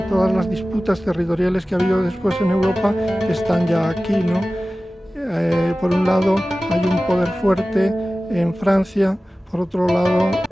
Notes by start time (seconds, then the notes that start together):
Already playing: A3
1.80 B3
2.31 C4
2.63 B3
2.76 A3
3.08 G3
3.21 A3
3.30 A3
3.37 A3
3.45 A3
3.53 A3
3.60 A3
3.67 A3
3.75 A3
3.83 A3
3.90 A3
3.97 A3
4.05 A3
4.13 A3
4.21 A3
4.28 A3
4.35 A3
4.42 A3
5.52 C4
5.91 D4
6.05 C4
6.22 E4
6.37 D4
6.51 D4
6.62 E4
6.71 E4
6.83 D4 E4
6.91 D4
6.97 C4
7.10 B3
7.25 B3
7.57 A3
9.89 E4
10.05 D4
10.20 C4
10.33 E4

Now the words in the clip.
todas las disputas territoriales que ha habido después en Europa están ya aquí, ¿no? Eh, por un lado hay un poder fuerte en Francia, por otro lado